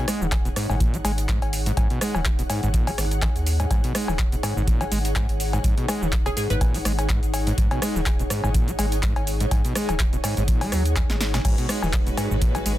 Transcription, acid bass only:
0.08 0.23 G#3 medium
0.21 0.27 D#3 loud
0.45 0.49 B2 medium
0.56 0.67 G#2 medium
0.69 0.75 G#2 loud
0.80 0.95 A#2 medium
0.94 0.97 G#3 medium
1.04 1.12 G#3 medium
1.29 1.40 G#2 loud
1.66 1.72 G#2 loud
1.77 1.88 G#2 medium
1.91 2.00 B2 medium
2.02 2.16 G#3 medium
2.15 2.21 D#3 loud
2.39 2.43 B2 medium
2.50 2.61 G#2 medium
2.63 2.69 G#2 loud
2.74 2.89 A#2 medium
2.87 2.91 G#3 medium
2.98 3.05 G#1 medium
3.22 3.30 D#3 loud
3.60 3.66 G#2 medium
3.71 3.82 G#2 medium
3.84 3.93 B2 medium
3.95 4.10 G#3 medium
4.08 4.14 D#3 loud
4.32 4.36 B2 medium
4.43 4.54 G#2 medium
4.57 4.63 G#2 loud
4.67 4.82 A#2 medium
4.81 4.84 G#3 medium
4.91 4.99 G#3 medium
5.16 5.27 G#2 loud
5.53 5.59 G#2 loud
5.64 5.75 G#2 medium
5.77 5.86 B2 medium
5.88 6.03 G#3 medium
6.02 6.08 D#3 loud
6.26 6.30 B2 medium
6.37 6.48 G#2 medium
6.50 6.56 G#2 loud
6.61 6.76 A#2 medium
6.75 6.78 G#3 medium
6.85 6.93 G#3 medium
7.10 7.21 G#2 loud
7.47 7.53 G#2 loud
7.58 7.69 G#2 medium
7.71 7.80 B2 medium
7.82 7.97 G#3 medium
7.95 8.01 D#3 loud
8.20 8.23 B2 medium
8.30 8.41 G#2 medium
8.44 8.50 G#2 loud
8.55 8.69 A#2 medium
8.68 8.71 G#3 medium
8.79 8.86 G#3 medium
9.03 9.14 G#2 loud
9.41 9.46 G#2 loud
9.52 9.62 G#2 medium
9.65 9.74 B2 medium
9.76 9.90 G#3 medium
9.89 9.95 D#3 loud
10.13 10.17 B2 medium
10.24 10.35 G#2 medium
10.37 10.43 G#2 loud
10.48 10.63 A#2 medium
10.62 10.74 G#3 medium
10.72 10.83 F#3 loud
10.97 11.01 G#2 medium
11.10 11.16 G#3 medium
11.34 11.40 B2 loud
11.45 11.56 G#2 medium
11.58 11.67 B2 medium
11.69 11.84 G#3 medium
11.82 11.88 D#3 loud
12.07 12.10 B2 medium
12.18 12.29 G#2 medium
12.31 12.37 G#2 loud
12.42 12.57 A#2 medium
12.55 12.59 G#3 medium
12.66 12.73 G#3 medium

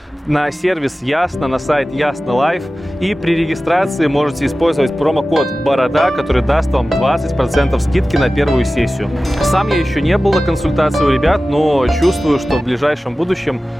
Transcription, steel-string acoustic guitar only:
1.32 1.95 C3 medium
1.32 2.26 G3 soft
1.64 3.52 E4 soft
1.95 3.20 E3 soft
1.95 3.86 D4 soft
2.26 3.83 G3 soft
2.57 3.78 G2 soft
3.20 4.44 E3 medium
3.52 4.13 E4 soft
3.83 4.45 C3 medium
3.83 4.75 G3 soft
4.14 5.99 E4 medium
4.44 5.67 E3 medium
4.44 6.27 D4 soft
4.76 6.93 G3 soft
5.06 6.26 G2 soft
5.69 6.27 E3 medium
6.00 6.30 E4 medium
6.31 7.24 C3 medium
6.31 8.47 E4 medium
6.63 8.17 D4 medium
6.94 9.39 G3 soft
7.24 8.75 E3 medium
7.86 8.75 G2 medium
8.18 8.81 D4 medium
8.48 8.78 E4 medium
8.78 9.71 C3 medium
8.78 10.94 E4 medium
9.09 9.25 B3 soft
9.25 10.64 D4 soft
9.40 11.26 G3 medium
9.71 11.22 E3 medium
10.33 11.22 G2 medium
10.65 11.87 D4 medium
10.96 11.26 E4 medium
11.27 12.61 D3 medium
11.27 11.56 F4 medium
11.57 12.61 F4 medium
11.88 12.02 B3 medium
12.02 12.61 D4 soft
12.17 12.61 A3 medium

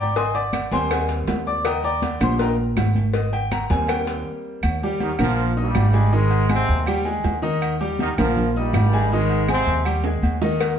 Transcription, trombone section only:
5.02 5.11 D#3 medium
5.02 5.10 D#4 medium
5.21 5.55 F3 loud
5.21 5.55 F4 medium
5.59 6.10 G2 medium
5.59 6.10 G3 loud
6.15 6.51 G#2 medium
6.15 6.51 G#3 loud
6.51 6.86 C3 medium
6.51 6.85 C4 loud
8.01 8.09 D#3 loud
8.01 8.09 D#4 medium
8.20 8.54 F3 loud
8.20 8.54 F4 medium
8.57 9.12 G2 medium
8.57 9.12 G3 medium
9.12 9.50 G#2 medium
9.12 9.49 G#3 loud
9.51 9.84 C3 loud
9.51 9.84 C4 loud

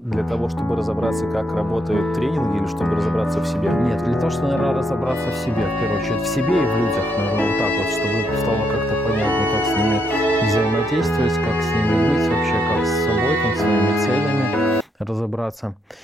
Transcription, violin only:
1.02 1.71 C#5 soft
1.92 2.59 C#5 soft
3.66 4.34 D5 soft
4.57 5.03 D5 soft
5.07 5.52 B4 soft
5.54 6.95 C#5 soft
6.93 7.40 D5 soft
7.38 8.27 E5 soft
8.28 9.23 C#5 medium
9.22 10.12 F#5 medium
10.11 10.57 E5 soft
10.56 11.00 G4 soft
11.00 12.32 G#4 medium
12.30 12.78 A4 medium
12.77 13.58 B4 medium
13.59 14.54 G#4 medium
14.53 14.80 C#5 medium

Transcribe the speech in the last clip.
Для того, чтобы разобраться, как работают тренинги, или чтобы разобраться в себе? Нет, для того, чтобы, наверное, разобраться в себе, в первую очередь. В себе и в людях, наверное, вот так вот, чтобы стало как-то понятнее, как с ними взаимодействовать, как с ними быть вообще, как с собой, там, своими целями разобраться.